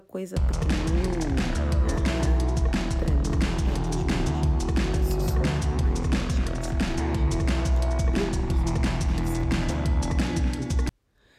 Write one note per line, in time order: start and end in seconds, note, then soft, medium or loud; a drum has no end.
0.36 1.20 E1 medium
0.36 10.89 B2 medium
0.36 10.89 E3 medium
0.36 3.07 E4 medium
0.36 kick loud
0.36 closed hi-hat medium
0.53 closed hi-hat medium
0.53 shaker medium
0.62 kick loud
0.62 cross-stick soft
0.62 shaker soft
0.70 snare loud
0.70 closed hi-hat loud
0.87 kick loud
0.87 closed hi-hat medium
0.87 shaker medium
0.96 snare soft
1.04 cross-stick soft
1.04 closed hi-hat loud
1.13 shaker soft
1.21 1.54 E1 loud
1.21 closed hi-hat medium
1.21 shaker medium
1.30 kick medium
1.38 snare loud
1.38 closed hi-hat loud
1.55 1.88 D2 medium
1.55 closed hi-hat medium
1.55 shaker medium
1.72 kick loud
1.72 closed hi-hat loud
1.89 2.05 E1 medium
1.89 closed hi-hat medium
1.89 shaker medium
1.98 kick loud
1.98 cross-stick soft
1.98 shaker soft
2.06 2.55 B1 loud
2.06 snare loud
2.06 closed hi-hat loud
2.23 kick loud
2.23 closed hi-hat medium
2.23 shaker medium
2.40 closed hi-hat loud
2.48 shaker soft
2.57 3.06 E1 loud
2.57 kick loud
2.57 closed hi-hat medium
2.57 shaker medium
2.65 cross-stick medium
2.74 snare loud
2.74 closed hi-hat medium
2.91 kick medium
2.91 closed hi-hat medium
2.91 shaker medium
3.08 3.91 E1 loud
3.08 5.78 F#4 medium
3.08 kick loud
3.08 closed hi-hat medium
3.25 closed hi-hat medium
3.25 shaker medium
3.33 kick loud
3.33 cross-stick soft
3.33 shaker soft
3.42 snare loud
3.42 closed hi-hat loud
3.58 kick loud
3.58 closed hi-hat medium
3.58 shaker medium
3.67 snare soft
3.75 cross-stick soft
3.75 closed hi-hat medium
3.84 shaker soft
3.92 4.25 E1 loud
3.92 closed hi-hat medium
3.92 shaker medium
4.01 kick medium
4.09 snare loud
4.09 closed hi-hat medium
4.26 4.59 D2 loud
4.26 closed hi-hat medium
4.26 shaker medium
4.43 kick loud
4.43 closed hi-hat medium
4.60 4.76 E1 loud
4.60 closed hi-hat medium
4.60 shaker medium
4.69 kick loud
4.69 cross-stick soft
4.69 shaker soft
4.77 5.27 G1 loud
4.77 snare loud
4.77 closed hi-hat medium
4.94 kick loud
4.94 closed hi-hat medium
4.94 shaker medium
5.11 closed hi-hat medium
5.20 shaker soft
5.28 5.78 D2 loud
5.28 kick loud
5.28 closed hi-hat medium
5.28 shaker medium
5.36 cross-stick medium
5.45 snare loud
5.45 closed hi-hat medium
5.62 kick medium
5.62 closed hi-hat medium
5.62 shaker medium
5.79 6.62 E1 medium
5.79 8.49 E4 medium
5.79 kick loud
5.79 closed hi-hat medium
5.96 closed hi-hat medium
5.96 shaker medium
6.04 kick loud
6.04 cross-stick soft
6.04 shaker soft
6.13 snare loud
6.13 closed hi-hat medium
6.30 kick loud
6.30 closed hi-hat medium
6.30 shaker medium
6.38 snare soft
6.47 cross-stick soft
6.47 closed hi-hat medium
6.55 shaker soft
6.64 6.96 E1 loud
6.64 closed hi-hat medium
6.64 shaker medium
6.72 kick medium
6.81 snare loud
6.81 closed hi-hat medium
6.97 7.30 D2 medium
6.97 closed hi-hat medium
6.97 shaker medium
7.14 kick loud
7.14 closed hi-hat medium
7.31 7.47 E1 medium
7.31 closed hi-hat medium
7.31 shaker medium
7.40 kick loud
7.40 cross-stick soft
7.40 shaker soft
7.48 7.98 B1 loud
7.48 snare loud
7.48 closed hi-hat loud
7.65 kick loud
7.65 closed hi-hat medium
7.65 shaker medium
7.82 closed hi-hat medium
7.91 shaker soft
7.99 8.49 E1 loud
7.99 kick loud
7.99 closed hi-hat medium
7.99 shaker medium
8.08 cross-stick medium
8.16 snare loud
8.16 closed hi-hat medium
8.33 kick medium
8.33 closed hi-hat medium
8.33 shaker medium
8.50 9.33 E1 medium
8.50 10.89 D4 medium
8.50 kick loud
8.50 closed hi-hat loud
8.67 closed hi-hat medium
8.67 shaker medium
8.76 kick loud
8.76 cross-stick soft
8.76 shaker soft
8.84 snare loud
8.84 closed hi-hat loud
9.01 kick loud
9.01 closed hi-hat medium
9.01 shaker medium
9.09 snare soft
9.18 cross-stick soft
9.18 closed hi-hat loud
9.26 shaker soft
9.35 9.67 E1 loud
9.35 closed hi-hat medium
9.35 shaker medium
9.43 kick medium
9.52 snare loud
9.52 closed hi-hat medium
9.69 10.01 D2 medium
9.69 closed hi-hat medium
9.69 shaker medium
9.86 kick loud
9.86 closed hi-hat loud
10.03 10.18 E1 loud
10.03 closed hi-hat medium
10.03 shaker medium
10.11 kick loud
10.11 cross-stick soft
10.11 shaker soft
10.20 snare loud
10.20 closed hi-hat loud
10.37 kick loud
10.37 closed hi-hat medium
10.37 shaker medium
10.45 snare soft
10.53 closed hi-hat loud
10.62 shaker soft
10.70 kick loud
10.70 closed hi-hat medium
10.70 shaker medium
10.79 cross-stick medium
10.79 shaker soft